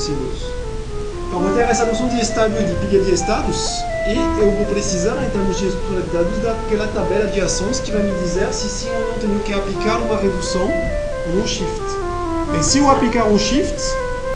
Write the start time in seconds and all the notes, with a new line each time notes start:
Already playing: G#4
0.13 A4
0.40 B4
0.64 A4
0.87 G#4
1.12 F4
1.36 D4
1.60 G5
1.82 E5
2.06 F5
2.28 E5
2.50 D5
2.72 C5
2.95 B4
3.19 G5
3.44 A4
3.67 F5
3.90 E5
4.15 E4
4.41 E5
4.64 C5
4.88 D5
5.10 C5
5.34 A4
5.57 B4
5.80 A4
6.06 B4
6.26 C5
6.50 A4
6.74 B4
6.95 A4
7.21 D5
7.45 B4
7.67 C5
7.88 D5
8.11 C5
8.35 A4
8.58 B4
8.82 C5
9.03 B4
9.26 A4
9.51 G4
9.73 F4
10.00 D5
10.23 B4
10.46 C5
10.66 E5
10.90 D5
11.12 C5
11.34 B4
11.58 A4
11.79 G4
12.02 F4
12.25 E4
12.46 D4
12.69 C5
12.89 A4
13.12 B4
13.33 C5
13.54 D5
13.76 C5
14.00 B4
14.23 C5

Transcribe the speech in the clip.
símbolos. Então, vou ter essa noção de estado e de pilha de estados e eu vou precisar, em termos de estrutura de dados, daquela tabela de ações que vai me dizer se sim ou não tenho que aplicar uma redução ou um shift. E se eu aplicar um shift,